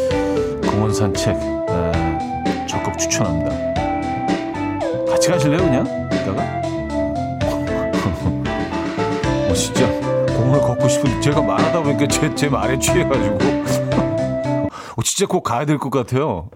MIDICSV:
0, 0, Header, 1, 6, 480
1, 0, Start_track
1, 0, Tempo, 521286
1, 105, Time_signature, 7, 3, 24, 8
1, 13525, End_track
2, 0, Start_track
2, 0, Title_t, "Analog synth lead"
2, 0, Program_c, 0, 81
2, 80, Note_on_c, 0, 71, 94
2, 329, Note_on_c, 0, 69, 95
2, 343, Note_off_c, 0, 71, 0
2, 567, Note_on_c, 0, 67, 92
2, 580, Note_off_c, 0, 69, 0
2, 1049, Note_on_c, 0, 76, 97
2, 1063, Note_off_c, 0, 67, 0
2, 1771, Note_on_c, 0, 79, 105
2, 1785, Note_off_c, 0, 76, 0
2, 2496, Note_on_c, 0, 81, 91
2, 2510, Note_off_c, 0, 79, 0
2, 2737, Note_on_c, 0, 76, 101
2, 2751, Note_off_c, 0, 81, 0
2, 3457, Note_on_c, 0, 79, 108
2, 3471, Note_off_c, 0, 76, 0
2, 4176, Note_off_c, 0, 79, 0
2, 4181, Note_on_c, 0, 81, 94
2, 4422, Note_on_c, 0, 72, 82
2, 4435, Note_off_c, 0, 81, 0
2, 4505, Note_on_c, 0, 71, 64
2, 4518, Note_off_c, 0, 72, 0
2, 4546, Note_on_c, 0, 72, 101
2, 4560, Note_off_c, 0, 71, 0
2, 5149, Note_on_c, 0, 76, 102
2, 5163, Note_off_c, 0, 72, 0
2, 5871, Note_on_c, 0, 77, 90
2, 5885, Note_off_c, 0, 76, 0
2, 6100, Note_on_c, 0, 76, 98
2, 6114, Note_off_c, 0, 77, 0
2, 6581, Note_on_c, 0, 77, 83
2, 6594, Note_off_c, 0, 76, 0
2, 6812, Note_off_c, 0, 77, 0
2, 6818, Note_on_c, 0, 76, 100
2, 7985, Note_off_c, 0, 76, 0
2, 8513, Note_on_c, 0, 74, 89
2, 8742, Note_on_c, 0, 71, 89
2, 8756, Note_off_c, 0, 74, 0
2, 8982, Note_on_c, 0, 72, 86
2, 8996, Note_off_c, 0, 71, 0
2, 9459, Note_off_c, 0, 72, 0
2, 9465, Note_on_c, 0, 74, 100
2, 10179, Note_on_c, 0, 76, 112
2, 10192, Note_off_c, 0, 74, 0
2, 11619, Note_off_c, 0, 76, 0
2, 11863, Note_on_c, 0, 76, 100
2, 12107, Note_on_c, 0, 72, 87
2, 12120, Note_off_c, 0, 76, 0
2, 12345, Note_on_c, 0, 74, 96
2, 12358, Note_off_c, 0, 72, 0
2, 12819, Note_on_c, 0, 76, 96
2, 12833, Note_off_c, 0, 74, 0
2, 13525, Note_off_c, 0, 76, 0
2, 13525, End_track
3, 0, Start_track
3, 0, Title_t, "Hollow-body jazz guitar"
3, 0, Program_c, 1, 26
3, 102, Note_on_c, 1, 59, 59
3, 113, Note_on_c, 1, 62, 53
3, 122, Note_on_c, 1, 67, 65
3, 777, Note_off_c, 1, 59, 0
3, 782, Note_off_c, 1, 62, 0
3, 787, Note_off_c, 1, 67, 0
3, 1770, Note_on_c, 1, 59, 58
3, 1780, Note_on_c, 1, 62, 50
3, 1791, Note_on_c, 1, 64, 71
3, 1947, Note_off_c, 1, 59, 0
3, 1952, Note_off_c, 1, 62, 0
3, 1958, Note_off_c, 1, 64, 0
3, 2505, Note_on_c, 1, 59, 63
3, 2515, Note_on_c, 1, 62, 55
3, 2522, Note_on_c, 1, 64, 66
3, 2675, Note_off_c, 1, 59, 0
3, 2680, Note_off_c, 1, 62, 0
3, 2683, Note_off_c, 1, 64, 0
3, 3460, Note_on_c, 1, 59, 56
3, 3467, Note_on_c, 1, 62, 50
3, 3479, Note_on_c, 1, 64, 65
3, 4137, Note_off_c, 1, 59, 0
3, 4140, Note_off_c, 1, 62, 0
3, 4146, Note_off_c, 1, 64, 0
3, 4180, Note_on_c, 1, 59, 51
3, 4190, Note_on_c, 1, 62, 50
3, 4200, Note_on_c, 1, 64, 61
3, 4352, Note_off_c, 1, 59, 0
3, 4357, Note_off_c, 1, 62, 0
3, 4363, Note_off_c, 1, 64, 0
3, 5142, Note_on_c, 1, 57, 55
3, 5154, Note_on_c, 1, 64, 52
3, 5160, Note_on_c, 1, 67, 59
3, 5313, Note_off_c, 1, 57, 0
3, 5319, Note_off_c, 1, 64, 0
3, 5322, Note_off_c, 1, 67, 0
3, 5865, Note_on_c, 1, 57, 56
3, 5870, Note_on_c, 1, 64, 57
3, 5881, Note_on_c, 1, 67, 62
3, 6035, Note_off_c, 1, 57, 0
3, 6037, Note_off_c, 1, 64, 0
3, 6043, Note_off_c, 1, 67, 0
3, 7061, Note_on_c, 1, 57, 59
3, 7069, Note_on_c, 1, 64, 50
3, 7079, Note_on_c, 1, 69, 61
3, 7736, Note_off_c, 1, 57, 0
3, 7740, Note_off_c, 1, 64, 0
3, 7745, Note_off_c, 1, 69, 0
3, 7775, Note_on_c, 1, 57, 67
3, 7782, Note_on_c, 1, 64, 62
3, 7796, Note_on_c, 1, 67, 73
3, 7949, Note_off_c, 1, 57, 0
3, 7952, Note_off_c, 1, 64, 0
3, 7959, Note_off_c, 1, 67, 0
3, 8026, Note_on_c, 1, 81, 57
3, 8249, Note_off_c, 1, 81, 0
3, 8268, Note_on_c, 1, 77, 51
3, 8490, Note_off_c, 1, 77, 0
3, 8498, Note_on_c, 1, 62, 67
3, 8507, Note_on_c, 1, 64, 60
3, 8514, Note_on_c, 1, 72, 74
3, 8838, Note_off_c, 1, 62, 0
3, 8842, Note_off_c, 1, 64, 0
3, 8846, Note_off_c, 1, 72, 0
3, 9223, Note_on_c, 1, 62, 60
3, 9233, Note_on_c, 1, 64, 51
3, 9240, Note_on_c, 1, 74, 61
3, 9559, Note_off_c, 1, 62, 0
3, 9564, Note_off_c, 1, 64, 0
3, 9568, Note_off_c, 1, 74, 0
3, 10653, Note_on_c, 1, 60, 57
3, 10660, Note_on_c, 1, 67, 54
3, 10669, Note_on_c, 1, 71, 72
3, 10994, Note_off_c, 1, 60, 0
3, 10997, Note_off_c, 1, 67, 0
3, 11001, Note_off_c, 1, 71, 0
3, 11136, Note_on_c, 1, 60, 67
3, 11148, Note_on_c, 1, 67, 67
3, 11157, Note_on_c, 1, 71, 88
3, 11475, Note_off_c, 1, 60, 0
3, 11481, Note_off_c, 1, 67, 0
3, 11485, Note_off_c, 1, 71, 0
3, 12090, Note_on_c, 1, 62, 65
3, 12102, Note_on_c, 1, 64, 60
3, 12106, Note_on_c, 1, 72, 74
3, 12264, Note_off_c, 1, 62, 0
3, 12270, Note_off_c, 1, 64, 0
3, 12272, Note_off_c, 1, 72, 0
3, 12813, Note_on_c, 1, 62, 61
3, 12821, Note_on_c, 1, 64, 53
3, 12832, Note_on_c, 1, 72, 62
3, 12985, Note_off_c, 1, 62, 0
3, 12989, Note_off_c, 1, 64, 0
3, 12994, Note_off_c, 1, 72, 0
3, 13525, End_track
4, 0, Start_track
4, 0, Title_t, "Tine electric piano"
4, 0, Program_c, 2, 4
4, 97, Note_on_c, 2, 62, 76
4, 292, Note_off_c, 2, 62, 0
4, 346, Note_on_c, 2, 60, 58
4, 538, Note_off_c, 2, 60, 0
4, 586, Note_on_c, 2, 64, 69
4, 778, Note_off_c, 2, 64, 0
4, 825, Note_on_c, 2, 62, 56
4, 1017, Note_off_c, 2, 62, 0
4, 1065, Note_on_c, 2, 64, 67
4, 1258, Note_off_c, 2, 64, 0
4, 1305, Note_on_c, 2, 64, 62
4, 1497, Note_off_c, 2, 64, 0
4, 1543, Note_on_c, 2, 69, 69
4, 1736, Note_off_c, 2, 69, 0
4, 1788, Note_on_c, 2, 64, 69
4, 1980, Note_off_c, 2, 64, 0
4, 2028, Note_on_c, 2, 59, 62
4, 2220, Note_off_c, 2, 59, 0
4, 2273, Note_on_c, 2, 60, 75
4, 2463, Note_off_c, 2, 60, 0
4, 2515, Note_on_c, 2, 64, 62
4, 2704, Note_off_c, 2, 64, 0
4, 2758, Note_on_c, 2, 64, 67
4, 2946, Note_off_c, 2, 64, 0
4, 2995, Note_on_c, 2, 62, 63
4, 3184, Note_off_c, 2, 62, 0
4, 3234, Note_on_c, 2, 60, 68
4, 3424, Note_off_c, 2, 60, 0
4, 3480, Note_on_c, 2, 62, 71
4, 3667, Note_off_c, 2, 62, 0
4, 3718, Note_on_c, 2, 60, 59
4, 3906, Note_off_c, 2, 60, 0
4, 3953, Note_on_c, 2, 64, 71
4, 4143, Note_off_c, 2, 64, 0
4, 4194, Note_on_c, 2, 62, 58
4, 4383, Note_off_c, 2, 62, 0
4, 4438, Note_on_c, 2, 64, 69
4, 4626, Note_off_c, 2, 64, 0
4, 4675, Note_on_c, 2, 64, 70
4, 4864, Note_off_c, 2, 64, 0
4, 4913, Note_on_c, 2, 69, 70
4, 5103, Note_off_c, 2, 69, 0
4, 5153, Note_on_c, 2, 64, 76
4, 5343, Note_off_c, 2, 64, 0
4, 5388, Note_on_c, 2, 59, 62
4, 5580, Note_off_c, 2, 59, 0
4, 5633, Note_on_c, 2, 60, 72
4, 5823, Note_off_c, 2, 60, 0
4, 5869, Note_on_c, 2, 64, 60
4, 6061, Note_off_c, 2, 64, 0
4, 6112, Note_on_c, 2, 64, 71
4, 6302, Note_off_c, 2, 64, 0
4, 6350, Note_on_c, 2, 62, 67
4, 6541, Note_off_c, 2, 62, 0
4, 6591, Note_on_c, 2, 60, 67
4, 6781, Note_off_c, 2, 60, 0
4, 6836, Note_on_c, 2, 62, 73
4, 7024, Note_off_c, 2, 62, 0
4, 7074, Note_on_c, 2, 60, 65
4, 7263, Note_off_c, 2, 60, 0
4, 7313, Note_on_c, 2, 64, 67
4, 7502, Note_off_c, 2, 64, 0
4, 7556, Note_on_c, 2, 62, 52
4, 7744, Note_off_c, 2, 62, 0
4, 7795, Note_on_c, 2, 64, 71
4, 7983, Note_off_c, 2, 64, 0
4, 8036, Note_on_c, 2, 64, 66
4, 8223, Note_off_c, 2, 64, 0
4, 8276, Note_on_c, 2, 69, 72
4, 8464, Note_off_c, 2, 69, 0
4, 8516, Note_on_c, 2, 64, 73
4, 8703, Note_off_c, 2, 64, 0
4, 8751, Note_on_c, 2, 60, 63
4, 8940, Note_off_c, 2, 60, 0
4, 8986, Note_on_c, 2, 62, 83
4, 9177, Note_off_c, 2, 62, 0
4, 9224, Note_on_c, 2, 60, 53
4, 9415, Note_off_c, 2, 60, 0
4, 9463, Note_on_c, 2, 64, 80
4, 9655, Note_off_c, 2, 64, 0
4, 9699, Note_on_c, 2, 60, 71
4, 9892, Note_off_c, 2, 60, 0
4, 9946, Note_on_c, 2, 62, 72
4, 10136, Note_off_c, 2, 62, 0
4, 10183, Note_on_c, 2, 64, 86
4, 10375, Note_off_c, 2, 64, 0
4, 10427, Note_on_c, 2, 62, 73
4, 10617, Note_off_c, 2, 62, 0
4, 10673, Note_on_c, 2, 60, 80
4, 10860, Note_off_c, 2, 60, 0
4, 10906, Note_on_c, 2, 62, 62
4, 11096, Note_off_c, 2, 62, 0
4, 11140, Note_on_c, 2, 64, 71
4, 11332, Note_off_c, 2, 64, 0
4, 11383, Note_on_c, 2, 60, 72
4, 11574, Note_off_c, 2, 60, 0
4, 11625, Note_on_c, 2, 64, 75
4, 11815, Note_off_c, 2, 64, 0
4, 11855, Note_on_c, 2, 64, 82
4, 12049, Note_off_c, 2, 64, 0
4, 12099, Note_on_c, 2, 60, 62
4, 12291, Note_off_c, 2, 60, 0
4, 12341, Note_on_c, 2, 62, 78
4, 12532, Note_off_c, 2, 62, 0
4, 12586, Note_on_c, 2, 60, 68
4, 12775, Note_off_c, 2, 60, 0
4, 12832, Note_on_c, 2, 64, 85
4, 13019, Note_off_c, 2, 64, 0
4, 13063, Note_on_c, 2, 60, 71
4, 13254, Note_off_c, 2, 60, 0
4, 13307, Note_on_c, 2, 62, 75
4, 13496, Note_off_c, 2, 62, 0
4, 13525, End_track
5, 0, Start_track
5, 0, Title_t, "Fingered electric bass"
5, 0, Program_c, 3, 33
5, 97, Note_on_c, 3, 28, 86
5, 420, Note_off_c, 3, 28, 0
5, 462, Note_on_c, 3, 38, 71
5, 782, Note_off_c, 3, 38, 0
5, 825, Note_on_c, 3, 35, 76
5, 1038, Note_off_c, 3, 35, 0
5, 1185, Note_on_c, 3, 38, 64
5, 1398, Note_off_c, 3, 38, 0
5, 1548, Note_on_c, 3, 33, 70
5, 1654, Note_off_c, 3, 33, 0
5, 1780, Note_on_c, 3, 28, 94
5, 1996, Note_off_c, 3, 28, 0
5, 2148, Note_on_c, 3, 28, 67
5, 2467, Note_off_c, 3, 28, 0
5, 2509, Note_on_c, 3, 28, 72
5, 2828, Note_off_c, 3, 28, 0
5, 2867, Note_on_c, 3, 33, 72
5, 3186, Note_off_c, 3, 33, 0
5, 3227, Note_on_c, 3, 28, 78
5, 3440, Note_off_c, 3, 28, 0
5, 3459, Note_on_c, 3, 28, 84
5, 3782, Note_off_c, 3, 28, 0
5, 3829, Note_on_c, 3, 35, 79
5, 4147, Note_off_c, 3, 35, 0
5, 4183, Note_on_c, 3, 31, 76
5, 4398, Note_off_c, 3, 31, 0
5, 4542, Note_on_c, 3, 35, 73
5, 4757, Note_off_c, 3, 35, 0
5, 4905, Note_on_c, 3, 36, 79
5, 5013, Note_off_c, 3, 36, 0
5, 5142, Note_on_c, 3, 29, 90
5, 5357, Note_off_c, 3, 29, 0
5, 5504, Note_on_c, 3, 29, 81
5, 5825, Note_off_c, 3, 29, 0
5, 5864, Note_on_c, 3, 29, 71
5, 6184, Note_off_c, 3, 29, 0
5, 6227, Note_on_c, 3, 38, 77
5, 6546, Note_off_c, 3, 38, 0
5, 6589, Note_on_c, 3, 29, 75
5, 6801, Note_off_c, 3, 29, 0
5, 6819, Note_on_c, 3, 29, 83
5, 7141, Note_off_c, 3, 29, 0
5, 7187, Note_on_c, 3, 28, 76
5, 7506, Note_off_c, 3, 28, 0
5, 7549, Note_on_c, 3, 36, 80
5, 7760, Note_off_c, 3, 36, 0
5, 7899, Note_on_c, 3, 28, 73
5, 8115, Note_off_c, 3, 28, 0
5, 8263, Note_on_c, 3, 33, 79
5, 8370, Note_off_c, 3, 33, 0
5, 8502, Note_on_c, 3, 36, 98
5, 8716, Note_off_c, 3, 36, 0
5, 8743, Note_on_c, 3, 33, 70
5, 8956, Note_off_c, 3, 33, 0
5, 8977, Note_on_c, 3, 36, 87
5, 9087, Note_off_c, 3, 36, 0
5, 9215, Note_on_c, 3, 48, 80
5, 9581, Note_on_c, 3, 33, 77
5, 9595, Note_off_c, 3, 48, 0
5, 9689, Note_off_c, 3, 33, 0
5, 9699, Note_on_c, 3, 36, 81
5, 9807, Note_off_c, 3, 36, 0
5, 9931, Note_on_c, 3, 48, 80
5, 10043, Note_off_c, 3, 48, 0
5, 10179, Note_on_c, 3, 33, 92
5, 10393, Note_off_c, 3, 33, 0
5, 10419, Note_on_c, 3, 33, 78
5, 10527, Note_off_c, 3, 33, 0
5, 10658, Note_on_c, 3, 33, 90
5, 10766, Note_off_c, 3, 33, 0
5, 10897, Note_on_c, 3, 45, 80
5, 11112, Note_off_c, 3, 45, 0
5, 11498, Note_on_c, 3, 38, 71
5, 11818, Note_off_c, 3, 38, 0
5, 11856, Note_on_c, 3, 36, 103
5, 12070, Note_off_c, 3, 36, 0
5, 12095, Note_on_c, 3, 33, 74
5, 12310, Note_off_c, 3, 33, 0
5, 12331, Note_on_c, 3, 36, 83
5, 12441, Note_off_c, 3, 36, 0
5, 12573, Note_on_c, 3, 48, 92
5, 12937, Note_on_c, 3, 33, 75
5, 12951, Note_off_c, 3, 48, 0
5, 13045, Note_off_c, 3, 33, 0
5, 13058, Note_on_c, 3, 36, 75
5, 13166, Note_off_c, 3, 36, 0
5, 13297, Note_on_c, 3, 48, 82
5, 13405, Note_off_c, 3, 48, 0
5, 13525, End_track
6, 0, Start_track
6, 0, Title_t, "Drums"
6, 100, Note_on_c, 9, 36, 92
6, 101, Note_on_c, 9, 42, 70
6, 192, Note_off_c, 9, 36, 0
6, 193, Note_off_c, 9, 42, 0
6, 340, Note_on_c, 9, 36, 70
6, 341, Note_on_c, 9, 42, 51
6, 432, Note_off_c, 9, 36, 0
6, 433, Note_off_c, 9, 42, 0
6, 579, Note_on_c, 9, 38, 88
6, 579, Note_on_c, 9, 42, 65
6, 671, Note_off_c, 9, 38, 0
6, 671, Note_off_c, 9, 42, 0
6, 820, Note_on_c, 9, 42, 55
6, 912, Note_off_c, 9, 42, 0
6, 1056, Note_on_c, 9, 42, 66
6, 1060, Note_on_c, 9, 36, 78
6, 1148, Note_off_c, 9, 42, 0
6, 1152, Note_off_c, 9, 36, 0
6, 1299, Note_on_c, 9, 42, 51
6, 1391, Note_off_c, 9, 42, 0
6, 1543, Note_on_c, 9, 42, 44
6, 1635, Note_off_c, 9, 42, 0
6, 1782, Note_on_c, 9, 42, 70
6, 1783, Note_on_c, 9, 36, 90
6, 1874, Note_off_c, 9, 42, 0
6, 1875, Note_off_c, 9, 36, 0
6, 2023, Note_on_c, 9, 42, 55
6, 2116, Note_off_c, 9, 42, 0
6, 2260, Note_on_c, 9, 38, 85
6, 2260, Note_on_c, 9, 42, 70
6, 2353, Note_off_c, 9, 38, 0
6, 2353, Note_off_c, 9, 42, 0
6, 2504, Note_on_c, 9, 42, 52
6, 2596, Note_off_c, 9, 42, 0
6, 2745, Note_on_c, 9, 42, 58
6, 2837, Note_off_c, 9, 42, 0
6, 2984, Note_on_c, 9, 42, 46
6, 3076, Note_off_c, 9, 42, 0
6, 3220, Note_on_c, 9, 38, 25
6, 3220, Note_on_c, 9, 42, 46
6, 3312, Note_off_c, 9, 38, 0
6, 3312, Note_off_c, 9, 42, 0
6, 3459, Note_on_c, 9, 42, 67
6, 3463, Note_on_c, 9, 36, 84
6, 3551, Note_off_c, 9, 42, 0
6, 3555, Note_off_c, 9, 36, 0
6, 3703, Note_on_c, 9, 38, 29
6, 3703, Note_on_c, 9, 42, 49
6, 3795, Note_off_c, 9, 38, 0
6, 3795, Note_off_c, 9, 42, 0
6, 3942, Note_on_c, 9, 38, 94
6, 3942, Note_on_c, 9, 42, 71
6, 4034, Note_off_c, 9, 38, 0
6, 4034, Note_off_c, 9, 42, 0
6, 4184, Note_on_c, 9, 42, 53
6, 4276, Note_off_c, 9, 42, 0
6, 4423, Note_on_c, 9, 42, 65
6, 4515, Note_off_c, 9, 42, 0
6, 4662, Note_on_c, 9, 42, 49
6, 4754, Note_off_c, 9, 42, 0
6, 4903, Note_on_c, 9, 42, 46
6, 4995, Note_off_c, 9, 42, 0
6, 5144, Note_on_c, 9, 42, 73
6, 5145, Note_on_c, 9, 36, 98
6, 5236, Note_off_c, 9, 42, 0
6, 5237, Note_off_c, 9, 36, 0
6, 5385, Note_on_c, 9, 42, 53
6, 5477, Note_off_c, 9, 42, 0
6, 5628, Note_on_c, 9, 38, 85
6, 5628, Note_on_c, 9, 42, 63
6, 5720, Note_off_c, 9, 38, 0
6, 5720, Note_off_c, 9, 42, 0
6, 5867, Note_on_c, 9, 42, 56
6, 5959, Note_off_c, 9, 42, 0
6, 6105, Note_on_c, 9, 42, 73
6, 6197, Note_off_c, 9, 42, 0
6, 6349, Note_on_c, 9, 42, 57
6, 6441, Note_off_c, 9, 42, 0
6, 6586, Note_on_c, 9, 42, 50
6, 6678, Note_off_c, 9, 42, 0
6, 6822, Note_on_c, 9, 42, 71
6, 6824, Note_on_c, 9, 36, 96
6, 6914, Note_off_c, 9, 42, 0
6, 6916, Note_off_c, 9, 36, 0
6, 7062, Note_on_c, 9, 42, 55
6, 7065, Note_on_c, 9, 36, 69
6, 7154, Note_off_c, 9, 42, 0
6, 7157, Note_off_c, 9, 36, 0
6, 7304, Note_on_c, 9, 38, 84
6, 7304, Note_on_c, 9, 42, 70
6, 7396, Note_off_c, 9, 38, 0
6, 7396, Note_off_c, 9, 42, 0
6, 7544, Note_on_c, 9, 42, 52
6, 7636, Note_off_c, 9, 42, 0
6, 7784, Note_on_c, 9, 38, 47
6, 7786, Note_on_c, 9, 36, 81
6, 7876, Note_off_c, 9, 38, 0
6, 7878, Note_off_c, 9, 36, 0
6, 7906, Note_on_c, 9, 38, 51
6, 7998, Note_off_c, 9, 38, 0
6, 8028, Note_on_c, 9, 38, 52
6, 8120, Note_off_c, 9, 38, 0
6, 8144, Note_on_c, 9, 38, 56
6, 8236, Note_off_c, 9, 38, 0
6, 8264, Note_on_c, 9, 38, 66
6, 8356, Note_off_c, 9, 38, 0
6, 8383, Note_on_c, 9, 38, 66
6, 8475, Note_off_c, 9, 38, 0
6, 8503, Note_on_c, 9, 49, 80
6, 8504, Note_on_c, 9, 36, 107
6, 8512, Note_on_c, 9, 82, 54
6, 8595, Note_off_c, 9, 49, 0
6, 8596, Note_off_c, 9, 36, 0
6, 8604, Note_off_c, 9, 82, 0
6, 8745, Note_on_c, 9, 36, 69
6, 8747, Note_on_c, 9, 42, 58
6, 8837, Note_off_c, 9, 36, 0
6, 8839, Note_off_c, 9, 42, 0
6, 8984, Note_on_c, 9, 38, 105
6, 8984, Note_on_c, 9, 42, 75
6, 9076, Note_off_c, 9, 38, 0
6, 9076, Note_off_c, 9, 42, 0
6, 9223, Note_on_c, 9, 42, 60
6, 9227, Note_on_c, 9, 82, 41
6, 9315, Note_off_c, 9, 42, 0
6, 9319, Note_off_c, 9, 82, 0
6, 9465, Note_on_c, 9, 36, 91
6, 9465, Note_on_c, 9, 42, 82
6, 9557, Note_off_c, 9, 36, 0
6, 9557, Note_off_c, 9, 42, 0
6, 9701, Note_on_c, 9, 82, 50
6, 9703, Note_on_c, 9, 42, 56
6, 9793, Note_off_c, 9, 82, 0
6, 9795, Note_off_c, 9, 42, 0
6, 9943, Note_on_c, 9, 42, 56
6, 9947, Note_on_c, 9, 82, 21
6, 10035, Note_off_c, 9, 42, 0
6, 10039, Note_off_c, 9, 82, 0
6, 10184, Note_on_c, 9, 36, 97
6, 10187, Note_on_c, 9, 42, 83
6, 10189, Note_on_c, 9, 82, 54
6, 10276, Note_off_c, 9, 36, 0
6, 10279, Note_off_c, 9, 42, 0
6, 10281, Note_off_c, 9, 82, 0
6, 10424, Note_on_c, 9, 36, 71
6, 10428, Note_on_c, 9, 42, 58
6, 10516, Note_off_c, 9, 36, 0
6, 10520, Note_off_c, 9, 42, 0
6, 10664, Note_on_c, 9, 38, 106
6, 10664, Note_on_c, 9, 42, 76
6, 10756, Note_off_c, 9, 38, 0
6, 10756, Note_off_c, 9, 42, 0
6, 10904, Note_on_c, 9, 42, 55
6, 10907, Note_on_c, 9, 82, 42
6, 10997, Note_off_c, 9, 42, 0
6, 10999, Note_off_c, 9, 82, 0
6, 11141, Note_on_c, 9, 36, 87
6, 11145, Note_on_c, 9, 42, 73
6, 11233, Note_off_c, 9, 36, 0
6, 11237, Note_off_c, 9, 42, 0
6, 11383, Note_on_c, 9, 42, 55
6, 11389, Note_on_c, 9, 82, 52
6, 11475, Note_off_c, 9, 42, 0
6, 11481, Note_off_c, 9, 82, 0
6, 11621, Note_on_c, 9, 42, 45
6, 11713, Note_off_c, 9, 42, 0
6, 11855, Note_on_c, 9, 42, 74
6, 11858, Note_on_c, 9, 36, 102
6, 11864, Note_on_c, 9, 82, 59
6, 11947, Note_off_c, 9, 42, 0
6, 11950, Note_off_c, 9, 36, 0
6, 11956, Note_off_c, 9, 82, 0
6, 12099, Note_on_c, 9, 36, 75
6, 12099, Note_on_c, 9, 42, 53
6, 12191, Note_off_c, 9, 36, 0
6, 12191, Note_off_c, 9, 42, 0
6, 12339, Note_on_c, 9, 38, 99
6, 12339, Note_on_c, 9, 42, 77
6, 12431, Note_off_c, 9, 38, 0
6, 12431, Note_off_c, 9, 42, 0
6, 12580, Note_on_c, 9, 38, 33
6, 12580, Note_on_c, 9, 42, 60
6, 12586, Note_on_c, 9, 82, 43
6, 12672, Note_off_c, 9, 38, 0
6, 12672, Note_off_c, 9, 42, 0
6, 12678, Note_off_c, 9, 82, 0
6, 12813, Note_on_c, 9, 38, 30
6, 12813, Note_on_c, 9, 42, 75
6, 12816, Note_on_c, 9, 36, 93
6, 12905, Note_off_c, 9, 38, 0
6, 12905, Note_off_c, 9, 42, 0
6, 12908, Note_off_c, 9, 36, 0
6, 13051, Note_on_c, 9, 42, 61
6, 13066, Note_on_c, 9, 82, 43
6, 13143, Note_off_c, 9, 42, 0
6, 13158, Note_off_c, 9, 82, 0
6, 13290, Note_on_c, 9, 42, 57
6, 13310, Note_on_c, 9, 82, 18
6, 13383, Note_off_c, 9, 42, 0
6, 13402, Note_off_c, 9, 82, 0
6, 13525, End_track
0, 0, End_of_file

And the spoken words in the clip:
공원 산책, 에, 적극 추천합니다. 같이 가실래요, 그냥? 이따가? 뭐, 진짜, 공원을 걷고 싶은데, 제가 말하다 보니까 제, 제 말에 취해가지고, 어, 진짜 꼭 가야 될 것 같아요.